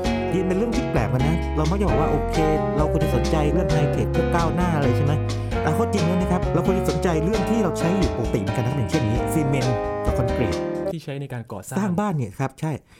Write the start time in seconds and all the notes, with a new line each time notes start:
Already playing: F#3
0.04 F#1 F#3 A#3 E4 G#4, kick, cross-stick, closed hi-hat
0.27 E3, closed hi-hat
0.50 closed hi-hat
0.72 C#2 A#3 E4 G#4, kick, cross-stick
0.96 C#2 C#3, kick, closed hi-hat
1.19 C#2 A#3 E4 G#4, closed hi-hat
1.42 closed hi-hat
1.65 cross-stick, closed hi-hat
1.87 F1 F3 G#3 A#3 D#4 G4, kick, closed hi-hat
2.11 closed hi-hat
2.33 G#3 D#4 G4, cross-stick, closed hi-hat
2.56 C2, closed hi-hat
2.78 C2 C3 G3, kick, closed hi-hat
3.01 C2 G#3 D#4 G4, closed hi-hat
3.12 F3
3.24 cross-stick, closed hi-hat
3.47 closed hi-hat
3.56 G3
3.69 C#2 C#3 G#3 B3 F4, kick, cross-stick, closed hi-hat
3.92 F3, closed hi-hat
4.14 G#3 B3 F4, closed hi-hat
4.38 G#1, cross-stick, closed hi-hat
4.60 G#1 G#2, kick, closed hi-hat
4.82 G#1 G#3 B3 F4, closed hi-hat
5.07 closed hi-hat
5.29 cross-stick, closed hi-hat
5.51 F#2 F3 A#3 C#4, kick, closed hi-hat
5.75 closed hi-hat
5.97 F3 G#3 A#3 C#4, cross-stick, closed hi-hat
6.20 C#2, closed hi-hat
6.42 C#2 C#3 F#3, kick, closed hi-hat
6.65 C#2 F#3 A#3 C#4, closed hi-hat
6.88 cross-stick, closed hi-hat
7.11 A3, closed hi-hat
7.33 A1 A2 G3 C#4 D#4, kick, cross-stick, closed hi-hat
7.57 closed hi-hat
7.79 G3 C#4 D#4, closed hi-hat
8.02 E2, kick, cross-stick
8.24 E2 E3, kick, closed hi-hat
8.47 E2 G3 C#4 D#4, closed hi-hat
8.70 closed hi-hat
8.92 G3 C4 D#4, cross-stick, closed hi-hat
9.15 G#1 G#2 A#3, kick, closed hi-hat
9.39 closed hi-hat
9.61 C4 D#4, cross-stick, closed hi-hat
9.65 G#3
9.84 D#2, closed hi-hat
10.06 D#2 D#3, kick, closed hi-hat
10.11 G3
10.28 D#2 G3 C4 D#4, closed hi-hat
10.40 F3
10.52 cross-stick, closed hi-hat
10.74 closed hi-hat
10.85 G3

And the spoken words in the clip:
นี่เป็นเรื่องที่แปลกกันนะ เรามักจะบอกว่าโอเคเราควรจะสนใจเรื่องไฮเทคเพื่อก้าวหน้าอะไรใช่ไหมแต่ข้อจริงแล้วนะครับ เราควรจะสนใจเรื่องที่เราใช้อยู่ปกติเหมือนกันนะครับอย่างเช่นอย่างนี้ซีเมนต์กับคอนกรีตที่ใช้ในการก่อสร้าสร้างงบ้านเนี่ยครับใช่